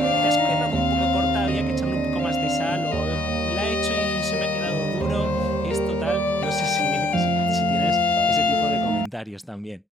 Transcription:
0.00 0.69 D#2 medium
0.00 0.49 D#3 soft
0.00 0.76 C4 medium
0.00 0.24 D4 medium
0.00 0.39 D4 medium
0.00 0.75 C5 medium
0.00 0.72 F5 medium
0.24 0.63 D4 soft
0.37 0.73 D#4 medium
0.49 0.88 D#3 soft
0.73 2.87 D#2 soft
0.73 2.52 C4 medium
0.73 1.49 F5 medium
0.97 1.36 C4 soft
1.22 1.61 D#3 soft
1.46 1.85 D3 soft
1.46 1.83 D#5 medium
1.70 2.09 C5 soft
1.84 2.21 D#5 medium
1.95 2.33 D4 soft
2.19 2.58 C5 soft
2.19 2.93 F5 medium
2.43 2.82 D4 soft
2.68 2.92 D#3 soft
2.91 4.97 D#2 medium
2.91 7.10 G3 medium
2.91 5.02 D#5 medium
3.27 3.83 A#3 soft
3.62 4.18 G4 soft
3.98 4.53 D#5 medium
4.32 4.87 A#4 soft
4.66 5.22 D3 soft
5.00 7.10 D#2 soft
5.00 5.72 C5 medium
5.35 5.92 A#3 soft
5.70 6.30 G4 soft
5.70 6.06 A#4 medium
6.07 6.65 D5 medium
6.07 6.44 D5 medium
6.43 7.00 A#4 soft
6.43 7.14 G5 medium
6.79 7.14 D4 soft
7.13 9.05 F2 medium
7.13 9.05 A3 medium
7.13 9.05 F5 medium
7.48 8.03 A3 soft
7.82 8.37 F4 soft
8.17 8.72 D#5 medium
8.51 9.05 A4 soft
8.86 9.05 D#4 soft

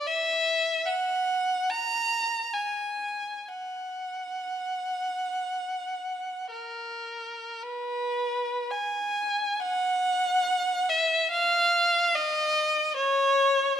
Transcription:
0.07 0.86 E5 medium
0.86 1.71 F#5 medium
1.69 2.54 A#5 medium
2.54 3.48 G#5 medium
3.49 6.52 F#5 soft
6.51 7.60 A#4 soft
7.62 8.71 B4 medium
8.71 9.62 G#5 medium
9.62 10.86 F#5 medium
10.89 11.31 E5 medium
11.31 12.14 F5 medium
12.15 12.96 D#5 medium
12.96 13.76 C#5 medium

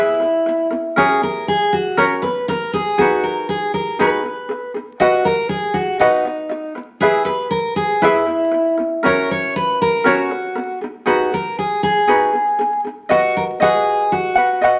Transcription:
0.00 0.19 E4 medium
0.00 0.67 E4 medium
0.00 0.20 G#4 medium
0.00 0.19 B4 medium
0.00 0.20 E5 medium
0.20 0.42 E4 soft
0.20 0.41 B4 soft
0.46 0.68 E4 medium
0.46 0.66 B4 medium
0.70 0.92 C#4 medium
0.70 0.91 A#4 soft
0.96 1.22 C#4 medium
0.96 1.22 F#4 medium
0.96 1.23 G#4 medium
0.96 1.20 A#4 medium
0.96 1.22 C#5 medium
1.22 1.43 C#4 soft
1.22 1.42 A#4 soft
1.22 1.48 A#4 medium
1.48 1.73 G#4 medium
1.73 1.98 F#4 medium
1.97 2.23 C#4 medium
1.97 2.23 F#4 medium
1.97 2.23 A#4 medium
1.97 2.04 A#4 medium
1.97 2.23 C#5 medium
2.22 2.44 A#4 soft
2.22 2.48 B4 medium
2.26 2.45 C#4 soft
2.48 2.70 C#4 medium
2.48 2.73 A#4 medium
2.48 2.69 A#4 medium
2.73 2.95 D#4 soft
2.73 2.94 G#4 soft
2.73 2.99 G#4 medium
2.98 3.99 D#4 medium
2.98 3.24 F#4 medium
2.98 4.00 F#4 medium
2.98 3.98 G#4 medium
2.98 4.00 B4 medium
3.24 3.49 A#4 medium
3.49 3.73 G#4 medium
3.74 3.97 A#4 medium
3.99 4.25 D#4 medium
3.99 4.23 F#4 medium
3.99 4.22 G#4 medium
3.99 4.72 B4 medium
3.99 4.25 B4 medium
4.23 4.46 D#4 soft
4.23 4.45 G#4 soft
4.49 4.71 D#4 medium
4.49 4.70 G#4 soft
4.74 4.97 D#4 soft
4.74 4.95 G#4 soft
5.00 5.26 F#4 medium
5.00 5.26 B4 medium
5.00 5.23 D#5 medium
5.00 5.26 F#5 medium
5.25 5.47 F#4 soft
5.25 5.49 A#4 medium
5.25 5.46 D#5 soft
5.49 5.76 G#4 medium
5.74 5.99 F#4 medium
5.99 6.72 D#4 medium
5.99 6.26 F#4 medium
5.99 6.26 B4 medium
5.99 6.24 D#5 medium
5.99 6.26 F#5 medium
6.25 6.48 F#4 soft
6.25 6.47 D#5 soft
6.49 6.72 F#4 medium
6.49 6.71 D#5 medium
6.75 6.98 E4 soft
6.75 6.97 B4 soft
7.00 7.27 E4 medium
7.00 7.24 G#4 medium
7.00 7.28 G#4 medium
7.00 7.25 B4 medium
7.00 7.28 E5 medium
7.25 7.49 E4 soft
7.25 7.50 B4 medium
7.25 7.47 B4 soft
7.51 7.76 A#4 medium
7.76 8.03 G#4 medium
8.02 8.74 E4 medium
8.02 8.27 E4 medium
8.02 8.28 G#4 medium
8.02 8.25 B4 medium
8.02 8.29 E5 medium
8.27 8.49 E4 soft
8.27 8.48 B4 soft
8.51 8.75 E4 medium
8.51 8.73 B4 soft
8.77 9.00 C#4 soft
8.77 8.99 A#4 soft
9.03 10.04 C#4 medium
9.03 10.05 F#4 medium
9.03 10.03 A#4 medium
9.03 9.31 A#4 medium
9.03 10.05 C#5 medium
9.31 9.56 C#5 medium
9.56 9.81 B4 medium
9.82 10.07 A#4 medium
10.04 10.31 C#4 medium
10.04 10.31 F#4 medium
10.04 10.78 F#4 medium
10.04 10.30 A#4 medium
10.04 10.31 C#5 medium
10.31 10.53 C#4 soft
10.31 10.52 A#4 soft
10.55 10.78 C#4 medium
10.55 10.77 A#4 medium
10.81 11.03 D#4 medium
10.81 11.02 G#4 soft
11.06 11.32 D#4 medium
11.06 11.31 F#4 medium
11.06 11.33 F#4 medium
11.06 11.30 G#4 medium
11.06 11.32 B4 medium
11.31 11.54 D#4 soft
11.31 11.52 G#4 soft
11.31 11.57 A#4 medium
11.59 11.82 G#4 medium
11.83 12.80 G#4 medium
12.07 12.34 D#4 medium
12.07 12.33 F#4 medium
12.07 12.32 G#4 medium
12.07 12.34 B4 medium
12.33 12.55 D#4 soft
12.33 12.54 G#4 soft
12.59 12.81 D#4 medium
12.59 12.80 G#4 medium
12.84 13.06 D#4 medium
12.84 13.05 G#4 soft
13.09 13.60 F#4 medium
13.09 13.34 F#4 medium
13.09 13.62 B4 medium
13.09 13.59 D#5 medium
13.09 13.61 F#5 medium
13.37 13.43 A#4 medium
13.60 14.36 F#4 medium
13.60 14.13 G#4 medium
13.60 14.37 B4 medium
13.60 14.36 D#5 medium
13.60 14.34 F#5 medium
14.12 14.79 F#4 medium
14.35 14.62 F#4 soft
14.35 14.61 B4 soft
14.35 14.61 F#5 soft
14.61 14.79 F#4 medium
14.61 14.79 B4 medium
14.61 14.79 D#5 medium
14.61 14.79 F#5 medium

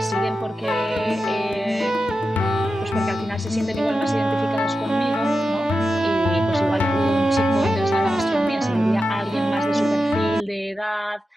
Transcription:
0.00 2.19 A2 medium
0.00 0.48 E3 medium
0.00 1.05 A3 medium
0.00 0.13 A4 medium
0.12 0.39 G4 medium
0.12 tabla na medium
0.40 tabla te medium
0.48 2.34 E3 medium
0.63 0.73 C#5 medium
0.68 0.89 B4 medium
0.68 tabla na medium
0.90 0.98 B4 medium
0.97 1.17 A4 medium
0.97 tabla ke medium
1.05 1.64 A3 medium
1.10 tabla te medium
1.18 1.26 A4 medium
1.24 1.52 G4 medium
1.24 tabla na medium
1.53 tabla ke medium
1.64 2.92 A3 medium
1.81 2.11 B4 medium
1.81 tabla te medium
1.95 tabla te medium
2.09 2.37 A4 medium
2.09 tabla ke medium
2.19 4.06 A2 medium
2.19 tabla te medium
2.35 4.63 E3 medium
2.35 tabla na loud
2.35 tabla ge medium
2.39 3.17 G4 medium
2.65 tabla te medium
2.92 3.49 A3 medium
2.92 tabla na medium
2.92 tabla ge medium
3.19 tabla te medium
3.34 tabla ge medium
3.47 5.20 A3 medium
3.47 tabla te medium
3.60 tabla te medium
3.74 3.92 D4 medium
3.74 tabla ke medium
3.89 4.73 C#4 medium
3.89 tabla te medium
4.02 tabla te medium
4.06 6.34 A2 medium
4.31 tabla te medium
4.58 tabla na medium
4.64 6.90 E3 medium
4.86 5.15 C#4 medium
4.86 tabla te medium
5.14 5.26 C#4 medium
5.14 tabla na medium
5.20 5.76 A3 medium
5.26 5.73 D4 medium
5.41 tabla te medium
5.70 6.55 E4 loud
5.70 tabla na medium
5.70 tabla ge medium
5.76 7.48 A3 medium
5.97 tabla te medium
6.25 tabla tin medium
6.25 tabla ge medium
6.35 8.62 A2 medium
6.53 6.81 D4 medium
6.53 tabla na medium
6.80 7.66 C#4 loud
6.80 tabla na loud
6.80 tabla ge loud
6.91 9.16 E3 medium
7.08 tabla te medium
7.37 tabla na medium
7.37 tabla ge medium
7.48 8.03 A3 medium
7.64 7.78 A4 loud
7.64 tabla ge medium
7.78 8.07 G4 loud
7.92 tabla na medium
8.03 9.74 A3 medium
8.03 8.20 F#4 loud
8.19 8.35 E4 loud
8.19 tabla ke medium
8.33 8.49 D4 loud
8.47 8.63 C#4 medium
8.47 tabla te medium
8.61 10.40 A2 medium
8.61 8.76 B3 medium
8.74 8.88 A3 medium
8.74 tabla te medium
9.02 tabla na medium
9.17 10.40 E3 medium
9.29 9.60 C#4 medium
9.29 tabla te medium
9.57 10.15 D4 medium
9.57 tabla na medium
9.74 10.30 A3 medium
9.85 tabla te medium
10.12 10.40 E4 medium
10.12 tabla na medium
10.12 tabla ge medium
10.30 10.40 A3 medium

